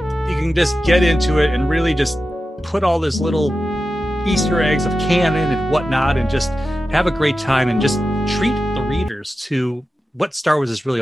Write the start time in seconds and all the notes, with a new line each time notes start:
Already playing: C2 E3 B3 C#4 D#4 F#4 B4
0.02 A4
0.60 G#4
0.84 B1 A3 C#4 D4 F#4
1.74 A4
2.03 B4
2.29 C#5, muted upright bass stroke
2.58 E2
3.13 G#3
3.17 B3 D4
3.24 F#4
3.49 G#4
3.73 D2
4.03 B1
4.27 G#3 B3
4.32 A1 C#4 F#4
4.38 E3
5.79 E4
6.04 E1 C#4 D#5
6.08 C#4
6.65 D#4
6.88 D#4
6.93 E4
7.20 G#1
7.49 G1 F#4
7.76 G#1 G#3 B3 D4
7.81 F#4 G#4
8.94 D2